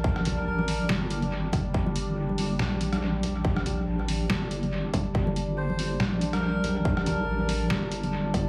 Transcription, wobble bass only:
X:1
M:4/4
L:1/8
Q:"Swing 16ths" 1/4=141
K:Gm
V:1 name="Wobble bass" clef=bass
B,,,2 A,,,2 G,,,4 | G,,,4 B,,,4- | B,,,2 A,,,2 G,,,4 | G,,,4 B,,,4- |
B,,,2 A,,,2 G,,,4 |]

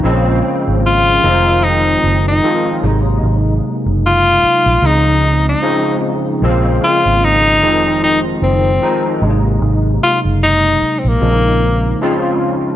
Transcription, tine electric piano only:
X:1
M:4/4
L:1/8
Q:"Swing 16ths" 1/4=75
K:Bbm
V:1 name="Tine electric piano" clef=bass
[D,F,A,B,C]3 [E,F,A,CE]2 z [E,F,A,CF] [C,G,A,B,E]- | [C,G,A,B,E]2 z2 [D,=E,F,A,C_E]2 [D,F,A,CE] z | [C,D,F,A,B,C]3 [E,F,A,CE]2 z [E,F,A,CE] [C,G,A,B,=DE]- | [C,G,A,B,=DE]2 z2 [_D,F,A,C=DE]2 [_D,F,A,CF] z |]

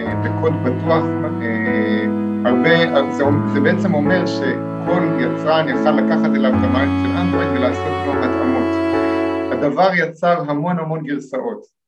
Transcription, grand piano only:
X:1
M:4/4
L:1/8
Q:1/4=75
K:F#m
V:1 name="Grand piano"
G,,2 [B,EB]2 [B,EB]2 [B,EB]2 | A,,2 [CEA]2 [CEA]2 [CEA]2 | F,,2 [CFA]2 [CFA]2 [CFA]2 |]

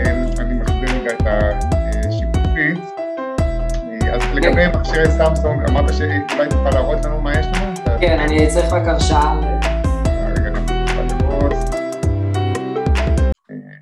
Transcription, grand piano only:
X:1
M:4/4
L:1/8
Q:1/4=144
K:Em
V:1 name="Grand piano"
[Ee] [Ee]2 [Ff]2 [Gg] [Ee] [Gg] | [Ee] [Ee]2 [Ff]2 [Gg] [Ee] [Cc] | [Ee] [Ee]2 [Ff]2 [Gg] [Ee] [Gg] | [Ee] [Ee]2 [Ff]2 [Gg] [Ee] [Cc] |
[Ee] [Ee]2 [Ff]2 [Gg] [Ee] [Gg] | [Ee] [Ee]2 [Ff]2 [Gg] [Ee] [Cc] | [Ee] [Ee]2 [Ff]2 [Gg] [Ee] [Gg] | [Ee] [Ee]2 [Ff]2 [Gg] [Ee] [Cc] |]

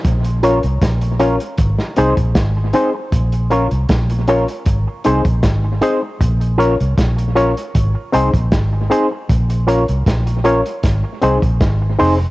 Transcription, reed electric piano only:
X:1
M:4/4
L:1/8
Q:1/4=78
K:Bbm
V:1 name="Reed electric piano"
z [DFBd] z [DFBd] z [CEAc] z [CEAc] | z [DFBd] z [DFBd] z [CEAc] z [CEAc] | z [DFBd] z [DFBd] z [CEAc] z [CEAc] | z [DFBd] z [DFBd] z [CEAc] z [CEAc] |]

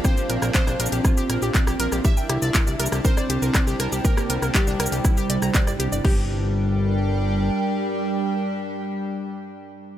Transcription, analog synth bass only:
X:1
M:4/4
L:1/16
Q:1/4=120
K:Gm
V:1 name="Analog synth bass" clef=bass
z2 B,,, B,,, z B,,, B,,, B,,, z2 B,,, B,,, z B,,, B,,, B,,, | z2 C,, C,, z C,, C,, C,, z2 C,, C,, z C,, C,, C,, | z2 C,, C,, z C,, C,, C,, z2 C,, C,, z G,,, C,, G,,, | G,,,12 z4 |
z16 |]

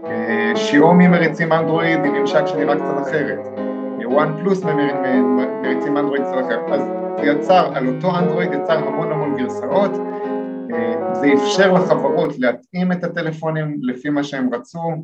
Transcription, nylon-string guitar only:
X:1
M:3/4
L:1/8
Q:1/4=118
K:G#phr
V:1 name="Nylon-string guitar"
A,,2 [G,A,C]2 [G,A,C]2 | A,,2 [F,A,E]2 [F,A,E]2 | G,,2 [G,^B,D]2 [G,B,D]2 | C,2 [G,CE]2 [G,CE]2 |
F,,2 [F,A,E]2 [F,A,E]2 | D,2 [A,DF]2 [A,DF]2 | G,,2 [F,G,^B,]2 [F,G,B,]2 | A,,2 [G,A,C]2 [G,A,C]2 |]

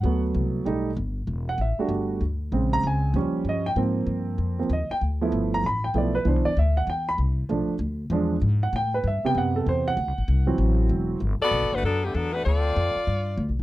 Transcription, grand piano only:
X:1
M:4/4
L:1/8
Q:"Swing" 1/4=193
K:G
V:1 name="Grand piano"
f z6 z | z f e2 z4 | z _b _a2 z2 _e g | z6 _e g |
z3 _b =b g d B | c d e f g b z2 | z6 z f | g B e g f A c f- |
f4 z4 | z8 | z8 |]
V:2 name="Grand piano"
[F,A,B,]4 [G,A,^D] z3 | z3 [G,A,DF]3 z2 | [_D,_A,C]4 [=F,G,_D]3 z | [=F,_B,C]4- [F,B,C] [F,B,C] z2 |
z [=F,A,B,E]3 z2 [F,A,B,E] z | [E,B,D] z6 z | [=F,A,D] z3 [F,^G,D] z3 | z3 [C,B,G]4- [C,B,G] |
z3 [E,F,C]4- [E,F,C] | z8 | z8 |]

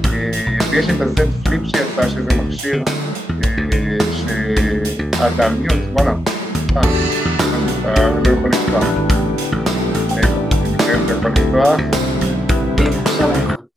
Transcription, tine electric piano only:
X:1
M:4/4
L:1/8
Q:1/4=106
K:Dmix
V:1 name="Tine electric piano"
z8 | z8 | z8 | [DFGA] z [DFGB] z [DFGA] z [DFGB] [DEGB]- |
[DEGB] z [DEGA] z [DEGd] z [DEGd] z | [CEGA] z [CEGc] z [CEGB] z [CEGA] z |]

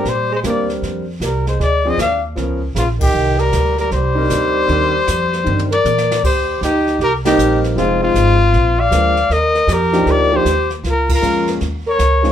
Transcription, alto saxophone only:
X:1
M:4/4
L:1/8
Q:"Swing" 1/4=156
K:Cm
V:1 name="Alto saxophone"
G, A, B, z3 G, A, | A, C D z3 _D, E,- | E, G,2 G, G,4- | G,4- G, B3 |
G2 E2 G E2 z | C C4 d3 | B2 G2 B G2 z | F F3 z B3 |]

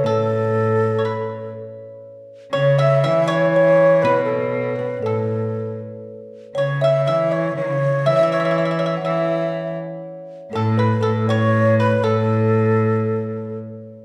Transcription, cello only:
X:1
M:2/4
L:1/16
Q:1/4=60
K:none
V:1 name="Cello" clef=bass
A,,6 z2 | z2 ^C,2 E,4 | B,,4 A,,3 z | z2 ^C,2 E,2 C,2 |
E,4 E,3 z | z2 A,,2 A,,4 | A,,6 z2 |]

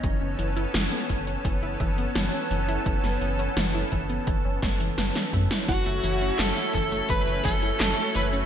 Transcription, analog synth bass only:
X:1
M:4/4
L:1/16
Q:1/4=85
K:F#m
V:1 name="Analog synth bass" clef=bass
F,,, F,,, F,,,2 F,,, z F,,,2 F,,, F,,, F,,,2 F,,, z F,,,2 | F,,, F,,, F,,,2 F,,,2 F,,,2 F,,, F,,, F,,,2 F,,, z F,, z | F,,, F,,, F,,,2 F,,, z F,,,2 F,,, F,,, F,,,2 F,,, z F,,,2 |]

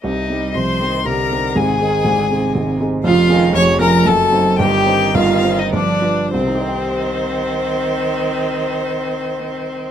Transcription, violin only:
X:1
M:3/4
L:1/16
Q:1/4=111
K:Cm
V:1 name="Violin"
e4 c'4 b4 | a8- a2 z2 | f4 _d'2 b2 =a4 | g4 f3 e d4 |
c12- | c12 |]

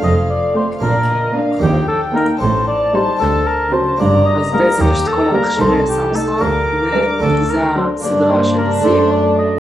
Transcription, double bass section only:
X:1
M:6/8
L:1/8
Q:3/8=75
K:Gm
V:1 name="Double bass section" clef=bass
F,,,3 B,,,3 | E,,3 A,,,3 | D,,3 G,,,3 | E,,3 C,,3 |
D,,3 D,,3 | z6 |]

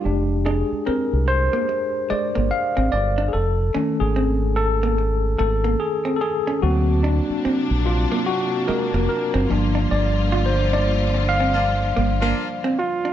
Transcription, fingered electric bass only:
X:1
M:4/4
L:1/16
Q:"Swing 16ths" 1/4=73
K:Fdor
V:1 name="Fingered electric bass" clef=bass
F,,,3 z2 C,,2 z4 G,,, z A,,, G,,,2 | F,,,2 z ^G,,,6- G,,, G,,,2 z4 | D,,3 z2 ^A,,,2 z4 ^E,,, z ^F,,, G,,,2 | G,,,8- G,,,2 G,,,2 z4 |]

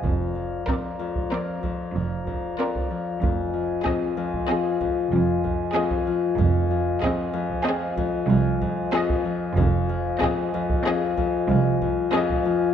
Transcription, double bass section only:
X:1
M:5/4
L:1/8
Q:1/4=94
K:Fdor
V:1 name="Double bass section" clef=bass
F,,,2 z4 F,,,2 z2 | F,,,2 z4 F,,,2 z2 | F,,,2 z4 C,,2 z2 | F,,,2 z4 C,,2 z2 |]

